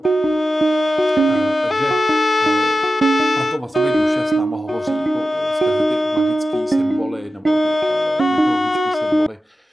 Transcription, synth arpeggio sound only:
X:1
M:5/4
L:1/8
Q:1/4=162
K:Bmix
V:1 name="Synth arpeggio sound"
F D2 D2 F C D2 z | F D2 D2 F C D2 z | F D2 D2 F C D2 z | F D2 D2 F C D2 z |
D2 F2 C D2 F2 D |]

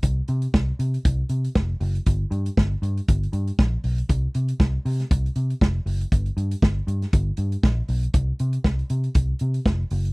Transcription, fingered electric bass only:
X:1
M:4/4
L:1/8
Q:"Swing 16ths" 1/4=118
K:Cdor
V:1 name="Fingered electric bass" clef=bass
C,, C, C,, C, C,, C, F,,, ^F,,, | G,,, G,, G,,, G,, G,,, G,, B,,, =B,,, | C,, C, C,, C, C,, C, F,,, ^F,,, | G,,, G,, G,,, G,, G,,, G,, B,,, =B,,, |
C,, C, C,, C, C,, C, F,,, ^F,,, |]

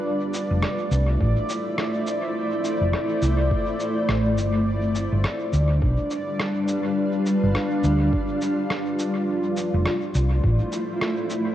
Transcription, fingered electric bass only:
X:1
M:4/4
L:1/16
Q:"Swing 16ths" 1/4=104
K:Flyd
V:1 name="Fingered electric bass" clef=bass
z3 F,,, z2 C,,2 A,,, z6 z | z3 F,,, z2 C,,2 z4 A,,,2 G,,,2- | G,,,3 G,,, z2 D,,2 B,,, z6 z | z3 G,,, z2 D,,2 z8 |
z3 F,,, z2 C,,2 A,,, z6 z |]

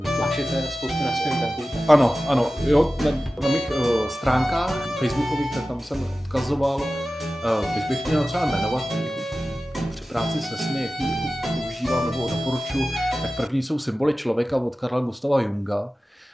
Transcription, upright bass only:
X:1
M:4/4
L:1/8
Q:"Swing" 1/4=142
K:Amix
V:1 name="Upright bass" clef=bass
B,,,4 E,,4 | A,,,4 E,,,4 | D,,4 G,,,2 A,,,2 | B,,,4 F,,,4 |
E,,4 C,,2 B,,,2 | A,,,4 E,,,4 | A,,,4 E,,,4 | E,,,4 B,,,4 |]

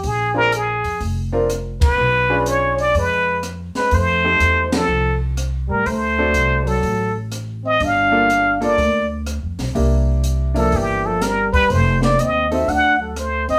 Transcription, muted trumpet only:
X:1
M:4/4
L:1/8
Q:"Swing" 1/4=123
K:Cdor
V:1 name="Muted trumpet"
_A B A2 z3 =B- | =B2 _d =d B2 z B | c3 A2 z2 B | c3 A2 z2 e |
f3 d2 z3 | z3 A G A B =B | c d e =e _g A c _e |]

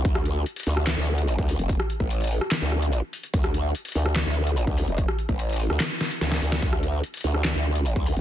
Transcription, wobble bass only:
X:1
M:4/4
L:1/16
Q:1/4=146
K:Dm
V:1 name="Wobble bass" clef=bass
D,,4 z2 D,,3 D,,4 D,,2 F,,,- | F,,, z2 A,,,4 z2 D,,4 z3 | D,,4 z2 D,,3 D,,4 D,,2 F,,,- | F,,, z2 A,,,4 D,, z4 D,,2 D,,2 |
D,,4 z2 D,,3 D,,4 D,,2 F,,, |]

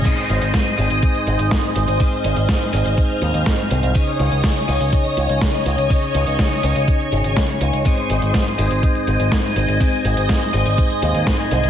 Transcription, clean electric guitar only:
X:1
M:4/4
L:1/8
Q:1/4=123
K:Ab
V:1 name="Clean electric guitar"
[A,,CEAe]3 [A,,CEAe]4- [A,,CEAe] | [A,,CEAe]3 [A,,CEAe]4- [A,,CEAe] | [D,DEAe]3 [D,DEAe]4- [D,DEAe] | [D,DEAe]3 [D,DEAe]4- [D,DEAe] |
[A,,CEAe]3 [A,,CEAe]4- [A,,CEAe] | [A,,CEAe]3 [A,,CEAe]4- [A,,CEAe] |]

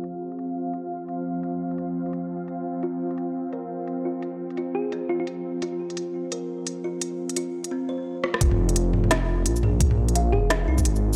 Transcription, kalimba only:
X:1
M:4/4
L:1/8
Q:"Swing 16ths" 1/4=172
K:Fm
V:1 name="Kalimba"
z8 | z8 | F4 B3 F | z2 F2 C F3 |
F4 B3 F | z2 F2 C c z F | F z3 F z2 A | z2 f z2 E3 |]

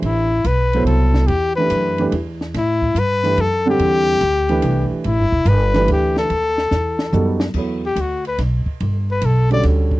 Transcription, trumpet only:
X:1
M:3/4
L:1/8
Q:"Swing" 1/4=144
K:Ador
V:1 name="Trumpet"
E2 B2 A2 | G B3 z2 | E2 B2 A G- | G4- G z |
E2 B2 G A- | A4- A z | [K:Edor] z G F B z2 | z B A d z2 |]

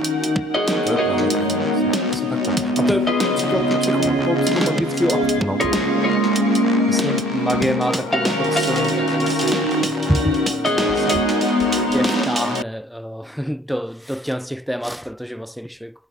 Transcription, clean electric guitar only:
X:1
M:4/4
L:1/16
Q:"Swing 16ths" 1/4=95
K:Cblyd
V:1 name="Clean electric guitar"
z3 [^F^Gd^d]3 [FG_d^d]2 z8 | z3 [FAce]2 z8 z3 | z3 [FABd]3 [FABd]2 z8 | z3 [GBdf]2 z [GBdf]2 z8 |
z3 [^F^Gd^d]3 [FG_d^d]2 z8 |]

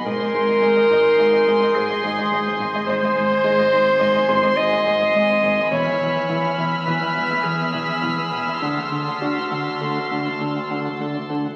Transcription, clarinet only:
X:1
M:5/4
L:1/8
Q:1/4=105
K:Abm
V:1 name="Clarinet"
B6 A4 | =c6 e4 | d3 z =B2 ^G4 | A2 ^F6 z2 |]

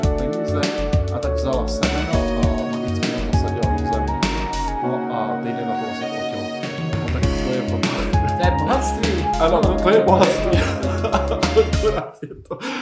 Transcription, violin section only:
X:1
M:4/4
L:1/16
Q:1/4=100
K:C#mix
V:1 name="Violin section"
z12 f2 d2 | c2 d3 z8 z3 | z4 A2 c2 d2 d2 c4 | z16 |
z12 e2 d2 |]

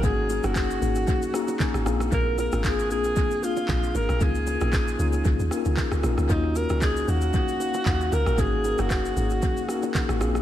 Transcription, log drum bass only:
X:1
M:4/4
L:1/16
Q:"Swing 16ths" 1/4=115
K:Abmix
V:1 name="Log drum bass" clef=bass
A,,,3 G,,,3 A,,,2 z4 z A,,, B,,,2 | B,,,3 A,,,3 B,,,2 z4 B,,,2 A,,, B,,, | D,,3 B,,,3 D,,2 D,, E,, z D,, z D,, B,,, D,, | E,,3 D,,3 E,,2 z4 E,,2 D,, B,,, |
A,,,3 G,,,3 A,,,2 z4 z A,,, B,,,2 |]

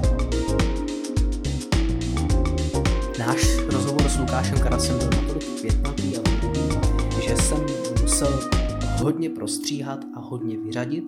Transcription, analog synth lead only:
X:1
M:4/4
L:1/8
Q:"Swing 16ths" 1/4=106
K:Ebmix
V:1 name="Analog synth lead"
c B2 z4 z | z2 c2 d2 f d | d4 z2 B2 | c4 e3 f |]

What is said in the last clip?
Ahoj. Náš rozhovor s Lukášem Karasem byl natolik květnatý a dlouhý, že jsem musel hodně prostříhat a hodně vyřadit.